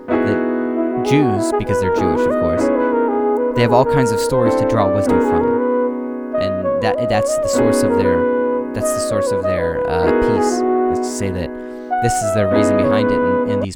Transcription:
0.08 grand piano B3 D#4 E4 F#4
0.13 grand piano G#4
0.76 flugelhorn E4
0.92 flugelhorn F#4
1.05 flugelhorn G#4
1.23 flugelhorn F#4
1.37 flugelhorn E4
1.52 flugelhorn G#4
1.68 flugelhorn B4
1.83 flugelhorn A#4
1.95 grand piano B3 D#4 E4 F#4 G#4, flugelhorn G#4
2.16 flugelhorn B4
2.30 flugelhorn D#5
2.56 grand piano B3 C#4 D#4 E4
2.61 grand piano G#4, flugelhorn C#5
2.76 flugelhorn B4
2.93 flugelhorn A#4
3.09 flugelhorn G#4
3.38 flugelhorn B4
3.54 flugelhorn B4
3.69 flugelhorn G#4
3.84 flugelhorn A#4
4.31 flugelhorn C5
4.44 grand piano C4 D4 E4 G4 A4
4.77 flugelhorn D5
5.05 grand piano B3 C#4 D#4 F#4, flugelhorn A#4
5.10 grand piano G#4
5.24 flugelhorn G#4
5.41 flugelhorn A#4
5.58 flugelhorn B4
6.33 flugelhorn D#5
6.64 flugelhorn C#5
6.81 flugelhorn B4
6.95 flugelhorn D#5
7.13 flugelhorn C#5
7.28 flugelhorn D#5
7.44 flugelhorn C#5
7.53 grand piano B3 C#4 D#4 F#4
7.58 grand piano G#4
7.89 flugelhorn A#4
8.04 flugelhorn B4
8.80 flugelhorn D#5
9.11 flugelhorn C#5
9.27 flugelhorn B4
9.43 flugelhorn D#5
9.58 flugelhorn B4
9.74 flugelhorn B4
9.90 flugelhorn A#4
10.02 grand piano B3 D#4 E4 F#4
10.07 grand piano G#4
10.37 flugelhorn G#4
10.51 flugelhorn F#4
11.91 flugelhorn F#5
12.22 flugelhorn E5
12.38 flugelhorn D#5
12.51 grand piano B3 C#4 D#4 E4
12.55 grand piano G#4
12.84 flugelhorn C#5
12.99 flugelhorn B4
13.46 flugelhorn B4

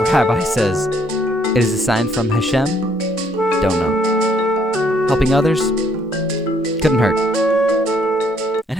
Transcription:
Already playing: marimba A4, flute A4, kalimba F#5
0.05 marimba C#5, maracas
0.22 kalimba A4, marimba A4
0.40 marimba E5, kalimba F#5, maracas
0.57 marimba D3, flute F#4, maracas
0.75 kalimba D3
0.92 marimba A4, kalimba B4, maracas
1.09 marimba A3, flute F#4, maracas
1.27 kalimba F#4
1.44 marimba A3 E4, kalimba A4, maracas
1.61 kalimba E4, marimba A4, maracas
1.79 kalimba D4
1.96 marimba D4, kalimba B4, maracas
2.13 marimba F#4, maracas
2.30 kalimba D4, marimba D4
2.48 marimba A4, kalimba B4, maracas
2.66 marimba F#3, maracas
2.83 kalimba F#3
3.00 kalimba D4, marimba C#5, maracas
3.17 marimba C#4, maracas
3.34 kalimba A4, flute A4
3.51 marimba C#4 G#4, kalimba C#5, maracas
3.69 flute A4, kalimba G#5, maracas
3.86 kalimba A3
4.04 marimba A3, kalimba F#5, maracas
4.21 marimba C#5, maracas
4.38 kalimba A4, marimba A4
4.56 marimba E5, kalimba F#5
4.73 marimba D3, flute F#4, maracas
4.90 kalimba D3
5.07 marimba A4, kalimba B4, maracas
5.25 marimba A3, flute F#4, maracas
5.42 kalimba F#4
5.60 marimba A3 E4, kalimba A4, maracas
5.77 kalimba E4, marimba B4, maracas
5.94 kalimba E3
6.12 marimba E3, kalimba C#5, maracas
6.30 marimba G#4, maracas
6.46 kalimba E4, marimba E4
6.65 marimba B4, maracas
6.82 marimba A3, flute A4, maracas
6.98 kalimba A3
7.16 marimba E5, kalimba F#5, maracas
7.34 marimba E4, flute C#5, maracas
7.50 kalimba C#5
7.68 marimba E4 B4, kalimba E5, maracas
7.86 flute A4, kalimba B4, marimba E5, maracas
8.03 kalimba A4
8.20 marimba A4, maracas
8.37 flute A4, marimba C#5, maracas
8.54 marimba A4, kalimba A4

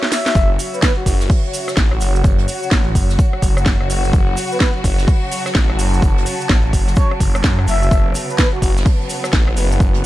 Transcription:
Already playing: ambient pad F#4 C#5 E5
0.03 snare
0.12 soft synth lead E5, snare, open hi-hat, shaker
0.26 snare, shaker
0.35 detuned saw bass F#1, string section C#3 F#3 F#4, kick, shaker
0.59 open hi-hat, shaker
0.73 soft synth lead B4, shaker
0.82 soft synth lead B4, kick, snare, shaker
0.97 soft synth lead F#4
1.06 detuned saw bass F#1, soft synth lead F#4, kick, open hi-hat, shaker
1.20 snare, shaker
1.25 ambient pad F#5
1.30 kick, open hi-hat, shaker
1.53 open hi-hat, shaker
1.68 cross-stick, snare, shaker
1.77 detuned saw bass A1, kick, snare, shaker
1.92 cross-stick
2.00 detuned saw bass F#1, open hi-hat, shaker
2.16 shaker
2.24 detuned saw bass F#1, kick, shaker
2.38 closed hi-hat
2.48 open hi-hat, shaker
2.63 shaker
2.71 detuned saw bass A1, kick, snare, shaker
2.95 detuned saw bass F#1, kick, open hi-hat, shaker
3.10 snare, shaker
3.19 kick, shaker
3.33 cross-stick
3.42 detuned saw bass F#1, kick, open hi-hat, shaker
3.57 cross-stick, shaker
3.66 kick, snare, shaker
3.80 detuned saw bass F#1, cross-stick
3.90 open hi-hat, shaker
4.05 shaker
4.13 detuned saw bass F#1, kick, shaker
4.36 open hi-hat, shaker
4.38 shaker
4.51 soft synth lead B4, shaker
4.60 soft synth lead B4, kick, snare, shaker
4.84 detuned saw bass F#1, kick, open hi-hat, shaker
4.98 snare, shaker
5.03 ambient pad A5
5.08 kick, open hi-hat, shaker
5.31 open hi-hat, shaker
5.46 cross-stick, snare, shaker
5.55 detuned saw bass A1, kick, snare, shaker
5.70 cross-stick
5.79 detuned saw bass F#1, open hi-hat, shaker
5.94 shaker
6.02 detuned saw bass F#1, kick, shaker
6.18 closed hi-hat
6.26 open hi-hat, shaker
6.41 shaker
6.49 detuned saw bass A1, kick, snare, shaker
6.73 detuned saw bass F#1, kick, open hi-hat, shaker
6.87 snare, shaker
6.95 soft synth lead C#5, kick, shaker
6.97 shaker
7.11 cross-stick
7.20 detuned saw bass F#1, kick, open hi-hat, shaker
7.35 cross-stick, shaker
7.44 detuned saw bass F#2, kick, snare, shaker
7.59 cross-stick
7.67 detuned saw bass F#1, soft synth lead E5, open hi-hat, shaker
7.83 shaker
7.91 detuned saw bass F#1, string section B3, kick, shaker
8.14 open hi-hat, shaker
8.29 soft synth lead B4, shaker
8.38 soft synth lead B4, kick, snare, shaker
8.53 soft synth lead F#4
8.62 detuned saw bass F#1, soft synth lead F#4, kick, open hi-hat, shaker
8.77 ambient pad F#5, snare, shaker
8.86 kick, open hi-hat, shaker
9.09 open hi-hat, shaker
9.24 cross-stick, snare, shaker
9.32 detuned saw bass A1, kick, snare, shaker
9.34 shaker
9.48 cross-stick
9.56 detuned saw bass F#1, open hi-hat, shaker
9.72 shaker
9.80 detuned saw bass F#1, kick, shaker
9.94 closed hi-hat

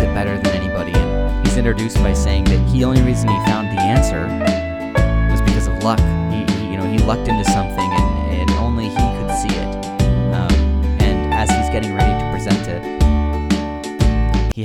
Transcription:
Already playing: upright bass D2, steel-string acoustic guitar G2 D3 G3 B3 D4 B4, upright piano D5
0.27 steel-string acoustic guitar G3 B3 D4 B4
0.44 steel-string acoustic guitar G3 B3 D4 B4, upright piano D5, snare, closed hi-hat
0.77 steel-string acoustic guitar G3 B3 D4 B4
0.93 upright bass G1, steel-string acoustic guitar G2 D3 G3 B3 D4 B4, upright piano B4, kick, closed hi-hat
1.27 steel-string acoustic guitar G3 B3 D4 B4
1.45 steel-string acoustic guitar G3 B3 D4 B4, snare, closed hi-hat
1.78 steel-string acoustic guitar G3 B3 D4 B4, closed hi-hat
1.95 upright bass C#2, steel-string acoustic guitar G2 D3 G3 B3 D4 B4, kick, closed hi-hat
2.29 steel-string acoustic guitar G3 B3 D4 B4
2.45 upright bass B1, steel-string acoustic guitar G3 B3 D4 B4, snare, closed hi-hat
2.79 steel-string acoustic guitar G3 B3 D4 B4
2.95 upright bass A1, steel-string acoustic guitar A2 E3 A3 C#4 E4 A4, kick, closed hi-hat
3.28 steel-string acoustic guitar A3 C#4 E4 A4, upright piano B5
3.44 steel-string acoustic guitar A3 C#4 E4, upright piano A5, snare, closed hi-hat
3.48 steel-string acoustic guitar A4
3.77 steel-string acoustic guitar C#4 E4 A4, upright piano G5, closed hi-hat
3.81 steel-string acoustic guitar A3
3.95 upright bass E2, steel-string acoustic guitar A2 E3 A3 C#4 E4 A4, upright piano E5, kick, closed hi-hat
4.29 steel-string acoustic guitar A3 C#4 E4 A4
4.40 upright piano D#5
4.45 steel-string acoustic guitar A3 C#4 E4, upright piano E5, snare, closed hi-hat
4.49 steel-string acoustic guitar A4
4.80 steel-string acoustic guitar A3 C#4 E4 A4
4.95 upright bass A1, steel-string acoustic guitar A2 E3 A3 C#4 E4 A4, upright piano C#5, kick, closed hi-hat
5.29 steel-string acoustic guitar A3 C#4 E4 A4
5.45 steel-string acoustic guitar A3 C#4 E4 A4, snare, closed hi-hat
5.80 steel-string acoustic guitar A3 C#4 E4 A4, closed hi-hat
5.98 upright bass E2, steel-string acoustic guitar A2 E3 A3 C#4 E4 A4, kick, closed hi-hat
6.30 steel-string acoustic guitar A3 C#4 E4 A4
6.47 steel-string acoustic guitar A3 C#4 E4 A4, snare, closed hi-hat
6.81 steel-string acoustic guitar A3 C#4 E4 A4
6.98 upright bass G1, steel-string acoustic guitar G2 D3 G3 B3 D4 B4, kick, closed hi-hat
7.29 steel-string acoustic guitar G3 B3 D4 B4, upright piano A5
7.46 steel-string acoustic guitar G3 B3, upright piano G5, snare, closed hi-hat
7.50 steel-string acoustic guitar D4 B4
7.78 steel-string acoustic guitar B3 D4 B4, upright piano B5, closed hi-hat
7.82 steel-string acoustic guitar G3
7.91 upright piano A5
7.96 upright bass D2, steel-string acoustic guitar G2 D3 G3 B3 D4 B4, upright piano B5, kick, closed hi-hat
8.31 steel-string acoustic guitar G3 B3 D4 B4
8.48 steel-string acoustic guitar G3 B3 D4 B4, snare, closed hi-hat
8.82 steel-string acoustic guitar G3 B3 D4 B4
8.96 upright bass G1, steel-string acoustic guitar G2 D3 G3, upright piano G5, kick, closed hi-hat
9.01 steel-string acoustic guitar B3 D4 B4
9.29 steel-string acoustic guitar B3 D4 B4, upright piano G5
9.34 steel-string acoustic guitar G3
9.49 steel-string acoustic guitar G3 B3 D4 B4, snare, closed hi-hat
9.83 steel-string acoustic guitar G3 B3 D4 B4, closed hi-hat
9.99 upright bass B1, steel-string acoustic guitar G2 D3 G3 B3 D4 B4, kick, closed hi-hat
10.32 steel-string acoustic guitar G3 B3 D4 B4
10.49 upright bass C#2, steel-string acoustic guitar G3 B3 D4 B4, snare, closed hi-hat
10.83 steel-string acoustic guitar G3 B3 D4 B4
11.00 upright bass D2, steel-string acoustic guitar D3 A3 D4 F#4 A4, kick, closed hi-hat
11.32 steel-string acoustic guitar D4 F#4 A4, upright piano A5
11.49 steel-string acoustic guitar A3 D4 F#4 A4, upright piano F#5, snare, closed hi-hat
11.83 steel-string acoustic guitar D4 F#4 A4, closed hi-hat
11.99 upright bass A1, steel-string acoustic guitar D3 A3 D4 F#4 A4, upright piano F#5, kick, closed hi-hat
12.34 steel-string acoustic guitar D4 F#4 A4
12.51 steel-string acoustic guitar A3 D4 F#4 A4, snare, closed hi-hat
12.83 steel-string acoustic guitar D4 F#4 A4
13.00 upright bass D2, steel-string acoustic guitar D3 A3 D4 F#4 A4, kick, closed hi-hat
13.33 steel-string acoustic guitar D4 F#4 A4
13.50 steel-string acoustic guitar A3 D4 F#4 A4, snare, closed hi-hat
13.83 steel-string acoustic guitar D4 F#4 A4, closed hi-hat
13.99 upright bass A1, steel-string acoustic guitar D3 A3 D4 F#4 A4, kick, snare, closed hi-hat
14.32 steel-string acoustic guitar D4 F#4 A4, snare

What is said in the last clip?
it better than anybody and he's introduced by saying that the only reason he found the answer was because of luck. He, he you know he lucked into something and, and only he could see it. Um, and as he's getting ready to present it he